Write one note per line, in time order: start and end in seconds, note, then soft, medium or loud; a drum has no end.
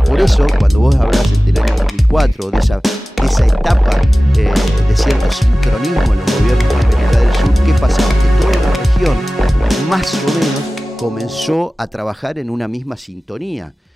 0.00 0.26 C#2 medium
0.06 closed hi-hat medium
0.27 0.59 F#1 loud
0.27 kick loud
0.27 closed hi-hat medium
0.49 finger snap medium
0.49 closed hi-hat medium
0.60 1.01 C#2 loud
0.60 kick loud
0.70 closed hi-hat medium
0.92 kick medium
0.92 closed hi-hat medium
1.03 1.23 F#1 loud
1.13 snare loud
1.13 closed hi-hat medium
1.25 1.54 G#1 loud
1.25 finger snap medium
1.35 closed hi-hat medium
1.56 1.76 A1 loud
1.56 closed hi-hat medium
1.68 finger snap medium
1.77 1.87 F#1 loud
1.77 closed hi-hat medium
1.89 finger snap medium
1.99 kick loud
1.99 closed hi-hat medium
2.10 2.30 F#1 loud
2.20 finger snap medium
2.20 closed hi-hat medium
2.42 closed hi-hat medium
2.53 2.62 F#1 loud
2.63 2.73 F#1 medium
2.63 kick medium
2.63 closed hi-hat soft
2.85 snare loud
2.85 closed hi-hat medium
3.06 closed hi-hat medium
3.17 3.69 F#1 loud
3.17 finger snap medium
3.28 closed hi-hat medium
3.39 kick loud
3.49 closed hi-hat medium
3.70 4.01 F#1 medium
3.70 10.52 C#3 medium
3.70 10.52 F#3 medium
3.70 10.52 F#4 medium
3.70 10.52 C#5 medium
3.70 kick loud
3.70 closed hi-hat medium
3.92 finger snap medium
3.92 closed hi-hat medium
4.03 4.44 C#2 loud
4.03 kick loud
4.13 closed hi-hat medium
4.35 kick medium
4.35 closed hi-hat soft
4.46 4.66 F#1 medium
4.56 snare loud
4.56 closed hi-hat medium
4.68 4.97 G#1 loud
4.68 finger snap medium
4.78 closed hi-hat medium
4.99 5.19 A1 loud
4.99 closed hi-hat medium
5.11 finger snap medium
5.20 5.30 F#1 loud
5.20 closed hi-hat medium
5.32 finger snap medium
5.42 kick loud
5.42 closed hi-hat medium
5.53 5.73 F#1 loud
5.63 finger snap medium
5.63 closed hi-hat soft
5.85 closed hi-hat medium
5.96 6.04 F#1 loud
6.06 6.16 F#1 loud
6.06 kick medium
6.06 closed hi-hat soft
6.27 snare loud
6.27 closed hi-hat medium
6.39 6.69 G#1 loud
6.49 closed hi-hat medium
6.60 finger snap medium
6.70 7.12 C#2 loud
6.70 closed hi-hat medium
6.82 kick loud
6.92 closed hi-hat medium
7.13 7.44 F#1 medium
7.13 kick loud
7.13 closed hi-hat medium
7.35 finger snap medium
7.35 closed hi-hat medium
7.46 7.87 C#2 loud
7.46 kick loud
7.56 closed hi-hat medium
7.77 kick medium
7.77 closed hi-hat medium
7.89 8.09 F#1 loud
7.99 snare loud
7.99 closed hi-hat medium
8.10 8.40 G#1 loud
8.10 finger snap medium
8.20 closed hi-hat medium
8.42 8.62 A1 medium
8.42 closed hi-hat medium
8.53 finger snap medium
8.63 8.73 F#1 loud
8.63 closed hi-hat medium
8.75 finger snap medium
8.85 kick loud
8.85 closed hi-hat medium
8.96 9.16 F#1 loud
9.06 finger snap medium
9.06 closed hi-hat medium
9.28 closed hi-hat medium
9.39 9.47 F#1 loud
9.49 9.59 F#1 loud
9.49 kick medium
9.49 closed hi-hat medium
9.60 9.70 A1 loud
9.70 snare loud
9.70 closed hi-hat medium
9.92 closed hi-hat medium
10.03 finger snap medium
10.13 snare medium
10.13 closed hi-hat medium
10.28 snare medium
10.35 closed hi-hat medium
10.42 snare loud
10.56 11.53 C#3 medium
10.56 11.53 A3 medium
10.56 11.53 F#4 medium
10.56 11.53 C#5 medium
10.56 closed hi-hat medium
10.56 crash medium
10.78 finger snap soft
10.78 closed hi-hat medium
10.99 closed hi-hat medium
11.20 closed hi-hat medium
11.42 closed hi-hat medium